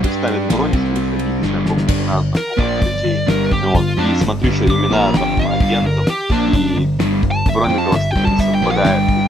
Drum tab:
CC |----------------|x---------------|----------------|----------------|
RD |x-x-x-x-x-x-----|----------------|----------------|----------------|
HH |----------------|----o---o---o---|o---o---o---o---|o---o---o---o---|
SD |----o--o----o-oo|----o-------o---|----o-------o---|----o-------o---|
BD |o-----o---------|o-----o-o-----o-|o-----o-o-----o-|o-----o-o-----o-|

CC |----------------|
RD |----------------|
HH |o---o---o---o---|
SD |----o-------o---|
BD |o-----ooo-----o-|